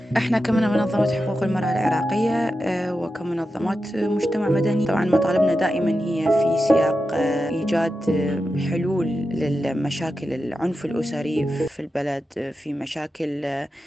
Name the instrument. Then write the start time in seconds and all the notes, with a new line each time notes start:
felt piano
Already playing: B2 F#3 C#5 D#5
0.10 B2
0.52 F#3 B4
0.75 C#5
0.97 C3 C5 D#5
1.41 G#3
1.62 F#5
1.84 C4 G#5
2.29 D#4
3.60 G#3
4.01 D#4 G#4
4.23 A#4
4.45 C#3 E4 B4
4.92 G#3
5.13 C#5
5.36 C#4 D#5
5.81 G#3
6.26 G#4 E5
6.70 C#5
7.15 C#4 B4
7.62 G#3
8.07 F#2 C#4 A#4
8.53 C#3
8.99 A#3
9.44 C#3
10.88 A#3
11.36 C#3 G#4
11.60 A#4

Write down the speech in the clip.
إحنا كمن منظمة حقوق المرأة العراقية آه، وكمنظمات مجتمع مدني طبعا مطالبنا دائما هي في سياق آه، إيجاد آه، حلول للمشاكل العنف الأسري في البلد في مشاكل